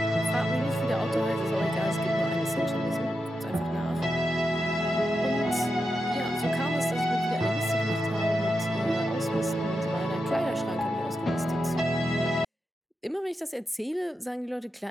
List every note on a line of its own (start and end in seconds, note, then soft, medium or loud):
0.00 3.49 A2 medium
0.00 3.49 C#3 medium
0.00 3.49 E3 medium
0.00 3.49 A3 medium
0.00 7.36 E4 medium
0.00 3.49 A4 medium
0.00 0.58 E5 medium
0.14 1.59 E3 soft
0.62 1.59 C#5 medium
1.12 3.01 E4 soft
1.58 3.49 E3 soft
1.58 3.04 E5 medium
2.57 3.50 C#4 soft
3.52 7.36 E2 medium
3.52 7.36 B2 medium
3.52 7.36 F#3 medium
3.52 7.36 G#3 medium
3.52 7.36 G#4 medium
4.02 5.45 B2 soft
4.02 5.43 E5 medium
4.98 6.88 G#3 soft
5.46 7.36 B2 soft
5.46 6.44 F#5 medium
6.43 7.37 E3 soft
6.43 6.93 E5 medium
6.93 7.37 F#5 medium
7.39 11.23 A2 medium
7.39 11.23 C#3 medium
7.39 11.23 E3 medium
7.39 11.23 A3 medium
7.39 12.45 E4 medium
7.39 11.23 A4 medium
7.39 8.13 E5 medium
7.89 9.33 E3 soft
8.14 8.82 E5 medium
8.85 10.75 E4 soft
8.85 9.09 E5 medium
9.12 10.52 C#5 medium
9.34 11.23 E3 soft
10.31 11.24 C#4 soft
10.31 10.76 E5 medium
10.79 11.24 G#5 medium
11.25 12.23 E2 medium
11.25 12.45 E2 medium
11.25 12.45 B2 medium
11.25 12.24 B2 medium
11.25 12.45 F#3 medium
11.25 12.21 F#3 medium
11.25 12.45 G#3 medium
11.25 12.23 G#3 medium
11.25 12.24 B3 medium
11.25 12.25 E4 medium
11.25 12.45 G#4 medium
11.76 12.45 B2 soft
11.76 12.45 E5 medium
12.22 12.45 F#3 soft
12.22 12.45 G#3 soft
12.22 12.45 B3 medium
12.22 12.45 E4 medium